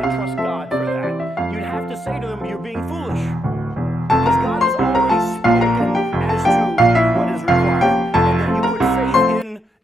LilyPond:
<<
  \new Staff \with { instrumentName = "Grand piano" } { \time 2/4 \key f \major \tempo 4 = 89 f''8 e''8 d''16 c''16 d''16 e''16 | f''2~ | f''4 r4 | <a' a''>16 <bes' bes''>8 <c'' c'''>8 <bes' bes''>16 <a' a''>8 |
<f' f''>16 <bes' bes''>8 <g' g''>8 <a' a''>16 <g' g''>8 | <f' f''>16 <e' e''>8. <f' f''>8 <g' g''>8 | <a' a''>8. <bes' bes''>8. <c'' c'''>8 | }
  \new Staff \with { instrumentName = "Grand piano" } { \clef bass \time 2/4 \key f \major c8 <f c' a'>8 c8 <e c' g'>8 | f,8 <f c' a'>8 c,8 <f c' a'>8 | f,8 <e,, e,>8 <d,, d,>8 <e,, e,>8 | <f,, f,>8 <f a f'>8 <c, c>8 <f a f'>8 |
<bes,, bes,>8 <f bes d'>8 <f,, f,>8 <f bes d'>8 | <bes,, bes,>8 <f bes des'>8 <f,, f,>8 <f bes des'>8 | <f,, f,>8 <f a c'>8 <c, c>8 <f a c'>8 | }
>>